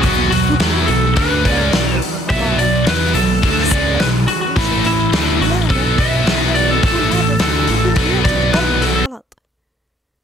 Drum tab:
HH |o-o-o-o-o-o-o-o-|o-o-o-o-o-o-o-o-|o-o-o-o-o-o-o-o-|o-o-o-o-o-o-o-o-|
SD |----o-------o---|----o----o--o---|----o-------o---|----o-------o---|
BD |o-------o-o-----|o-------o-o-----|o-------o-o-----|o-------o-o-----|